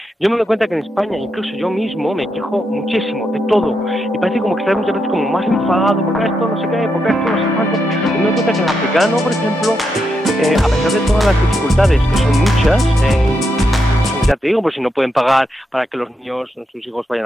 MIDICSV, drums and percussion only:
0, 0, Header, 1, 2, 480
1, 0, Start_track
1, 0, Key_signature, 0, "minor"
1, 0, Tempo, 631579
1, 363, Time_signature, 4, 2, 24, 8
1, 10879, End_track
2, 0, Start_track
2, 0, Title_t, "Drums"
2, 843, Note_on_c, 9, 39, 73
2, 919, Note_off_c, 9, 39, 0
2, 1562, Note_on_c, 9, 69, 66
2, 1638, Note_off_c, 9, 69, 0
2, 1692, Note_on_c, 9, 39, 68
2, 1768, Note_off_c, 9, 39, 0
2, 2044, Note_on_c, 9, 69, 69
2, 2120, Note_off_c, 9, 69, 0
2, 2172, Note_on_c, 9, 69, 34
2, 2248, Note_off_c, 9, 69, 0
2, 2284, Note_on_c, 9, 69, 28
2, 2360, Note_off_c, 9, 69, 0
2, 2522, Note_on_c, 9, 69, 68
2, 2598, Note_off_c, 9, 69, 0
2, 2656, Note_on_c, 9, 69, 37
2, 2732, Note_off_c, 9, 69, 0
2, 2764, Note_on_c, 9, 39, 74
2, 2764, Note_on_c, 9, 69, 33
2, 2840, Note_off_c, 9, 39, 0
2, 2840, Note_off_c, 9, 69, 0
2, 3006, Note_on_c, 9, 69, 69
2, 3082, Note_off_c, 9, 69, 0
2, 3137, Note_on_c, 9, 69, 39
2, 3213, Note_off_c, 9, 69, 0
2, 3246, Note_on_c, 9, 69, 29
2, 3322, Note_off_c, 9, 69, 0
2, 3488, Note_on_c, 9, 69, 62
2, 3564, Note_off_c, 9, 69, 0
2, 3614, Note_on_c, 9, 39, 72
2, 3615, Note_on_c, 9, 69, 44
2, 3690, Note_off_c, 9, 39, 0
2, 3691, Note_off_c, 9, 69, 0
2, 3721, Note_on_c, 9, 69, 32
2, 3797, Note_off_c, 9, 69, 0
2, 3960, Note_on_c, 9, 69, 68
2, 4036, Note_off_c, 9, 69, 0
2, 4090, Note_on_c, 9, 69, 39
2, 4166, Note_off_c, 9, 69, 0
2, 4200, Note_on_c, 9, 69, 30
2, 4276, Note_off_c, 9, 69, 0
2, 4441, Note_on_c, 9, 69, 67
2, 4517, Note_off_c, 9, 69, 0
2, 4571, Note_on_c, 9, 69, 37
2, 4647, Note_off_c, 9, 69, 0
2, 4680, Note_on_c, 9, 39, 76
2, 4680, Note_on_c, 9, 69, 32
2, 4756, Note_off_c, 9, 39, 0
2, 4756, Note_off_c, 9, 69, 0
2, 4923, Note_on_c, 9, 69, 71
2, 4999, Note_off_c, 9, 69, 0
2, 5052, Note_on_c, 9, 69, 44
2, 5128, Note_off_c, 9, 69, 0
2, 5165, Note_on_c, 9, 69, 33
2, 5241, Note_off_c, 9, 69, 0
2, 5402, Note_on_c, 9, 69, 71
2, 5478, Note_off_c, 9, 69, 0
2, 5533, Note_on_c, 9, 39, 70
2, 5533, Note_on_c, 9, 69, 44
2, 5609, Note_off_c, 9, 39, 0
2, 5609, Note_off_c, 9, 69, 0
2, 5648, Note_on_c, 9, 69, 35
2, 5724, Note_off_c, 9, 69, 0
2, 5884, Note_on_c, 9, 69, 72
2, 5960, Note_off_c, 9, 69, 0
2, 6015, Note_on_c, 9, 69, 42
2, 6091, Note_off_c, 9, 69, 0
2, 6124, Note_on_c, 9, 69, 32
2, 6200, Note_off_c, 9, 69, 0
2, 6360, Note_on_c, 9, 69, 73
2, 6436, Note_off_c, 9, 69, 0
2, 6492, Note_on_c, 9, 69, 42
2, 6568, Note_off_c, 9, 69, 0
2, 6602, Note_on_c, 9, 39, 74
2, 6602, Note_on_c, 9, 69, 35
2, 6678, Note_off_c, 9, 39, 0
2, 6678, Note_off_c, 9, 69, 0
2, 6843, Note_on_c, 9, 69, 75
2, 6919, Note_off_c, 9, 69, 0
2, 6974, Note_on_c, 9, 69, 43
2, 7050, Note_off_c, 9, 69, 0
2, 7082, Note_on_c, 9, 69, 33
2, 7158, Note_off_c, 9, 69, 0
2, 7322, Note_on_c, 9, 69, 70
2, 7398, Note_off_c, 9, 69, 0
2, 7453, Note_on_c, 9, 39, 73
2, 7453, Note_on_c, 9, 69, 42
2, 7529, Note_off_c, 9, 39, 0
2, 7529, Note_off_c, 9, 69, 0
2, 7563, Note_on_c, 9, 69, 35
2, 7639, Note_off_c, 9, 69, 0
2, 7801, Note_on_c, 9, 69, 70
2, 7877, Note_off_c, 9, 69, 0
2, 7931, Note_on_c, 9, 69, 40
2, 8007, Note_off_c, 9, 69, 0
2, 8040, Note_on_c, 9, 63, 74
2, 8041, Note_on_c, 9, 36, 112
2, 8043, Note_on_c, 9, 49, 89
2, 8043, Note_on_c, 9, 69, 31
2, 8116, Note_off_c, 9, 63, 0
2, 8117, Note_off_c, 9, 36, 0
2, 8119, Note_off_c, 9, 49, 0
2, 8119, Note_off_c, 9, 69, 0
2, 8172, Note_on_c, 9, 64, 71
2, 8248, Note_off_c, 9, 64, 0
2, 8281, Note_on_c, 9, 69, 73
2, 8357, Note_off_c, 9, 69, 0
2, 8414, Note_on_c, 9, 63, 53
2, 8414, Note_on_c, 9, 69, 41
2, 8490, Note_off_c, 9, 63, 0
2, 8490, Note_off_c, 9, 69, 0
2, 8523, Note_on_c, 9, 39, 101
2, 8524, Note_on_c, 9, 69, 32
2, 8599, Note_off_c, 9, 39, 0
2, 8600, Note_off_c, 9, 69, 0
2, 8761, Note_on_c, 9, 62, 67
2, 8765, Note_on_c, 9, 69, 74
2, 8837, Note_off_c, 9, 62, 0
2, 8841, Note_off_c, 9, 69, 0
2, 8891, Note_on_c, 9, 63, 87
2, 8893, Note_on_c, 9, 69, 40
2, 8967, Note_off_c, 9, 63, 0
2, 8969, Note_off_c, 9, 69, 0
2, 9001, Note_on_c, 9, 36, 104
2, 9001, Note_on_c, 9, 69, 32
2, 9077, Note_off_c, 9, 36, 0
2, 9077, Note_off_c, 9, 69, 0
2, 9242, Note_on_c, 9, 63, 64
2, 9244, Note_on_c, 9, 69, 66
2, 9318, Note_off_c, 9, 63, 0
2, 9320, Note_off_c, 9, 69, 0
2, 9373, Note_on_c, 9, 69, 41
2, 9449, Note_off_c, 9, 69, 0
2, 9480, Note_on_c, 9, 39, 104
2, 9480, Note_on_c, 9, 69, 31
2, 9556, Note_off_c, 9, 39, 0
2, 9556, Note_off_c, 9, 69, 0
2, 9608, Note_on_c, 9, 63, 77
2, 9613, Note_on_c, 9, 62, 61
2, 9684, Note_off_c, 9, 63, 0
2, 9689, Note_off_c, 9, 62, 0
2, 9715, Note_on_c, 9, 62, 45
2, 9723, Note_on_c, 9, 69, 72
2, 9791, Note_off_c, 9, 62, 0
2, 9799, Note_off_c, 9, 69, 0
2, 9854, Note_on_c, 9, 69, 36
2, 9930, Note_off_c, 9, 69, 0
2, 9958, Note_on_c, 9, 63, 80
2, 9961, Note_on_c, 9, 36, 115
2, 9961, Note_on_c, 9, 69, 32
2, 10034, Note_off_c, 9, 63, 0
2, 10037, Note_off_c, 9, 36, 0
2, 10037, Note_off_c, 9, 69, 0
2, 10090, Note_on_c, 9, 64, 82
2, 10166, Note_off_c, 9, 64, 0
2, 10199, Note_on_c, 9, 69, 76
2, 10275, Note_off_c, 9, 69, 0
2, 10325, Note_on_c, 9, 63, 68
2, 10331, Note_on_c, 9, 39, 29
2, 10331, Note_on_c, 9, 69, 40
2, 10401, Note_off_c, 9, 63, 0
2, 10407, Note_off_c, 9, 39, 0
2, 10407, Note_off_c, 9, 69, 0
2, 10443, Note_on_c, 9, 39, 104
2, 10443, Note_on_c, 9, 69, 35
2, 10519, Note_off_c, 9, 39, 0
2, 10519, Note_off_c, 9, 69, 0
2, 10674, Note_on_c, 9, 62, 60
2, 10682, Note_on_c, 9, 69, 76
2, 10750, Note_off_c, 9, 62, 0
2, 10758, Note_off_c, 9, 69, 0
2, 10816, Note_on_c, 9, 63, 88
2, 10817, Note_on_c, 9, 69, 42
2, 10879, Note_off_c, 9, 63, 0
2, 10879, Note_off_c, 9, 69, 0
2, 10879, End_track
0, 0, End_of_file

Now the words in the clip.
yo me doy cuenta que en España, incluso yo mismo, me quejo muchísimo de todo. Y parece como que estás muchas veces como más enfadado, porque esto no sé qué, porque esto no sé cuánto. Y me doy cuenta que el africano, por ejemplo, eh, a pesar de todas las dificultades, que son muchas, eh, ya te digo, pues si no pueden pagar para que los niños, sus hijos vayan